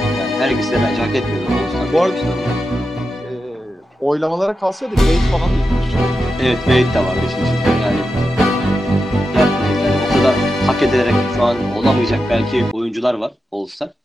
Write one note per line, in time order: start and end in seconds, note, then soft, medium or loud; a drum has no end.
0.00 0.10 G#1 medium
0.00 0.12 G#1 medium
0.00 0.10 G#2 medium
0.00 1.44 B3 medium
0.00 0.09 B3 soft
0.00 1.44 D#4 medium
0.00 1.49 D#4 medium
0.00 0.10 F#4 medium
0.00 1.48 G#4 medium
0.00 1.44 B4 medium
0.00 1.48 D#5 medium
0.50 0.58 G#1 medium
0.50 0.60 G#1 medium
0.50 0.58 G#2 medium
0.50 0.58 B3 medium
0.50 0.59 D#4 medium
0.74 0.84 G#1 medium
0.74 0.83 G#1 medium
0.74 0.83 G#2 medium
0.74 0.97 B3 medium
0.74 0.97 G#4 medium
0.99 1.09 G#1 medium
0.99 1.07 G#1 medium
0.99 1.07 G#2 medium
0.99 1.07 B3 soft
0.99 1.07 F#4 medium
1.23 1.32 G#1 medium
1.23 1.34 G#1 medium
1.23 1.32 G#2 medium
1.23 1.31 B3 medium
1.23 1.32 G#4 medium
1.48 1.58 B1 medium
1.48 1.56 B1 medium
1.48 1.57 B2 medium
1.48 1.71 B3 medium
1.48 3.17 B3 medium
1.48 3.18 B3 medium
1.48 3.21 D4 medium
1.48 3.18 D4 medium
1.48 3.21 F#4 medium
1.48 1.71 F#4 medium
1.48 3.17 B4 medium
1.48 3.18 D5 medium
1.72 1.81 B1 medium
1.72 1.83 B1 soft
1.72 1.81 B2 soft
1.72 1.81 B3 medium
1.72 1.80 E4 soft
2.21 2.29 B1 soft
2.21 2.32 B1 soft
2.21 2.30 B2 soft
2.21 2.30 B3 soft
2.21 2.30 D4 medium
2.46 2.54 B1 medium
2.46 2.57 B1 medium
2.46 2.54 B2 medium
2.46 2.69 B3 medium
2.46 2.70 F#4 medium
2.71 2.79 B1 soft
2.71 2.82 B1 soft
2.71 2.79 B2 soft
2.71 2.80 B3 soft
2.71 2.79 E4 soft
2.96 3.06 B1 soft
2.96 3.05 B1 soft
2.96 3.04 B2 soft
2.96 3.04 B3 soft
2.96 3.04 F#4 soft
4.96 5.04 E1 medium
4.96 5.07 E1 medium
4.96 5.05 E2 medium
4.96 8.35 B3 medium
4.96 5.19 B3 medium
4.96 5.14 B3 medium
4.96 8.35 E4 medium
4.96 8.35 G4 medium
4.96 5.20 G4 medium
4.96 5.14 G4 medium
4.96 8.35 B4 medium
4.96 9.32 E5 medium
4.96 concert bass drum medium
4.96 crash medium
5.20 5.31 E1 medium
5.20 5.29 E1 medium
5.20 5.29 E2 soft
5.20 5.28 B3 medium
5.20 5.29 F#4 medium
5.45 5.54 E1 medium
5.45 5.56 E1 medium
5.45 5.53 E2 medium
5.45 5.54 B3 soft
5.45 5.53 G4 medium
5.69 5.81 E1 medium
5.69 5.79 E1 medium
5.69 5.78 E2 medium
5.69 5.79 B3 medium
5.69 5.77 E4 medium
5.94 6.05 E1 medium
5.94 6.03 E1 medium
5.94 6.02 E2 medium
5.94 6.18 B3 medium
5.94 6.18 G4 medium
6.18 6.29 E1 medium
6.18 6.28 E1 medium
6.18 6.26 E2 medium
6.18 6.28 B3 medium
6.18 6.28 F#4 medium
6.43 6.52 E1 medium
6.43 6.54 E1 medium
6.43 6.51 E2 medium
6.43 6.53 B3 medium
6.43 6.52 G4 medium
6.67 6.76 E1 medium
6.67 6.79 E1 medium
6.67 6.75 E2 medium
6.67 6.91 B3 medium
6.67 6.87 B3 medium
6.67 6.91 G4 medium
6.67 6.86 G4 medium
6.92 7.01 E1 medium
6.92 7.03 E1 medium
6.92 7.00 E2 medium
6.92 7.01 B3 medium
6.92 7.00 F#4 soft
7.16 7.25 E1 medium
7.16 7.27 E1 medium
7.16 7.24 E2 medium
7.16 7.26 B3 medium
7.16 7.24 G4 medium
7.41 7.51 E1 medium
7.41 7.50 E1 medium
7.41 7.49 E2 medium
7.41 7.49 B3 medium
7.41 7.49 E4 medium
7.65 7.76 E1 medium
7.65 7.74 E1 medium
7.65 7.73 E2 medium
7.65 7.88 B3 medium
7.65 7.88 G4 medium
7.90 8.00 E1 medium
7.90 7.99 E1 medium
7.90 7.98 E2 medium
7.90 7.98 B3 medium
7.90 7.98 F#4 medium
8.14 8.24 E1 medium
8.14 8.22 E2 medium
8.14 8.23 B3 medium
8.14 8.23 G4 medium
8.38 8.47 G1 medium
8.38 8.49 G1 loud
8.38 8.47 G2 loud
8.38 8.61 B3 loud
8.38 11.80 B3 loud
8.38 8.56 B3 medium
8.38 11.84 D4 loud
8.38 8.57 D4 medium
8.38 11.80 G4 loud
8.38 8.62 G4 loud
8.38 11.80 B4 loud
8.63 8.71 G1 medium
8.63 8.73 G1 medium
8.63 8.72 G2 medium
8.63 8.71 B3 medium
8.63 8.72 F#4 medium
8.88 8.96 G1 medium
8.88 8.98 G1 medium
8.88 8.96 G2 medium
8.88 8.96 B3 medium
8.88 8.97 G4 medium
9.12 9.20 G1 medium
9.12 9.22 G1 medium
9.12 9.21 G2 medium
9.12 9.20 B3 medium
9.12 9.21 D4 medium
9.36 9.45 G1 loud
9.36 9.47 G1 loud
9.36 9.44 G2 loud
9.36 9.60 B3 loud
9.36 9.60 G4 medium
9.36 11.64 D5 medium
9.61 9.69 G1 medium
9.61 9.72 G1 medium
9.61 9.69 G2 medium
9.61 9.70 B3 medium
9.61 9.70 F#4 medium
9.86 9.94 G1 medium
9.86 9.96 G1 medium
9.86 9.95 G2 medium
9.86 9.95 B3 medium
9.86 9.94 G4 medium
10.10 10.19 G1 medium
10.10 10.21 G1 medium
10.10 10.19 G2 medium
10.10 10.34 B3 medium
10.10 10.29 B3 medium
10.10 10.29 D4 medium
10.10 10.33 G4 medium
10.35 10.43 G1 medium
10.35 10.46 G1 medium
10.35 10.43 G2 medium
10.35 10.44 B3 medium
10.35 10.44 F#4 medium
10.60 10.68 G1 medium
10.60 10.70 G1 medium
10.60 10.68 G2 medium
10.60 10.69 B3 medium
10.60 10.69 G4 medium
10.85 10.95 G1 medium
10.85 10.93 G1 medium
10.85 10.93 G2 medium
10.85 10.93 B3 medium
10.85 10.93 D4 medium
11.09 11.17 G1 medium
11.09 11.20 G1 medium
11.09 11.18 G2 medium
11.09 11.32 B3 medium
11.09 11.33 G4 medium
11.34 11.42 G1 medium
11.34 11.45 G1 medium
11.34 11.43 G2 medium
11.34 11.42 B3 medium
11.34 11.43 F#4 medium
11.58 11.66 G1 medium
11.58 11.70 G1 medium
11.58 11.67 G2 medium
11.58 11.67 B3 medium
11.58 11.67 G4 medium
11.83 11.91 G#1 medium
11.83 11.94 G#1 medium
11.83 11.92 G#2 medium
11.83 12.07 B3 medium
11.83 12.71 B3 medium
11.83 12.02 B3 medium
11.83 12.07 D#4 medium
11.83 12.71 D#4 medium
11.83 12.02 D#4 medium
11.83 12.71 G#4 medium
11.83 12.71 B4 medium
12.08 12.16 G#1 medium
12.08 12.18 G#1 medium
12.08 12.16 G#2 medium
12.08 12.16 B3 medium
12.08 12.17 C#4 medium
12.32 12.40 G#1 medium
12.32 12.43 G#1 medium
12.32 12.41 G#2 medium
12.32 12.41 B3 medium
12.32 12.42 D#4 medium
12.57 12.65 G#1 medium
12.57 12.67 G#1 medium
12.57 12.65 G#2 medium
12.57 12.65 B3 medium
12.57 12.66 B3 medium